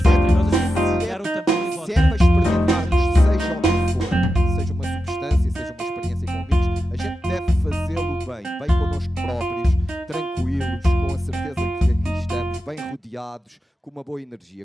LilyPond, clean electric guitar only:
\new Staff \with { instrumentName = "Clean electric guitar" } { \time 9/8 \key f \mixolydian \tempo 4. = 83 f'4 c'8 f'4 ees'8 f'4 c'8 | f'4 c'8 f'4 ees'8 f'4 c'8 | f'4 c'8 f'4 ees'8 f'4 c'8 | f'4 c'8 f'4 ees'8 f'4 c'8 |
f'4 c'8 f'4 ees'8 f'4 c'8 | f'4 c'8 f'4 ees'8 f'4 c'8 | }